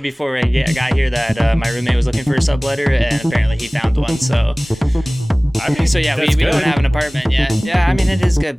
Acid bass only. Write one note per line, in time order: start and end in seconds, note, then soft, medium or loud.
0.42 0.47 A2 medium
0.56 0.62 D3 loud
0.67 0.74 E3 loud
0.80 0.93 C3 medium
0.91 1.06 A2 medium
1.04 1.11 A3 medium
1.16 1.23 D3 medium
1.29 1.33 A2 medium
1.40 1.47 D3 medium
1.53 1.59 E3 loud
1.64 1.79 C3 medium
1.78 1.90 A2 medium
2.02 2.08 D3 medium
2.13 2.18 A2 loud
2.26 2.33 D3 medium
2.38 2.45 E3 medium
2.51 2.63 C3 medium
2.62 2.77 A2 medium
2.75 2.81 A3 loud
2.86 2.94 D3 medium
3.00 3.03 A2 loud
3.11 3.18 D3 medium
3.24 3.30 E3 loud
3.35 3.50 C3 medium
3.48 3.61 A2 medium
3.59 3.67 A3 medium
3.73 3.79 D3 medium
3.84 3.88 A2 medium
3.97 4.03 D3 medium
4.08 4.16 E3 loud
4.21 4.34 C3 medium
4.33 4.47 A2 medium
4.46 4.52 A3 loud
4.57 4.64 D3 medium
4.70 4.74 A2 medium
4.81 4.89 D3 medium
4.95 5.01 E3 medium
5.06 5.21 C3 medium
5.19 5.32 A2 medium
5.30 5.38 A3 loud
5.44 5.50 D3 medium
5.55 5.59 A2 loud
5.68 5.74 D3 medium
5.79 5.86 E3 medium
5.92 6.05 C3 medium
6.03 6.18 A2 medium
6.17 6.23 A3 medium
6.28 6.35 D3 medium
6.41 6.45 A2 loud
6.52 6.59 D3 loud
6.65 6.72 E3 medium
6.77 6.91 C3 medium
6.90 7.02 A2 medium
7.01 7.08 A3 loud
7.14 7.20 D3 medium
7.25 7.30 A2 loud
7.38 7.45 D3 medium
7.50 7.61 A2 loud
7.63 7.76 A3 medium
7.74 7.85 C3 medium
7.87 7.97 C3 loud
7.98 8.09 A1 loud
8.12 8.21 G2 medium
8.23 8.27 A2 medium
8.36 8.42 D3 loud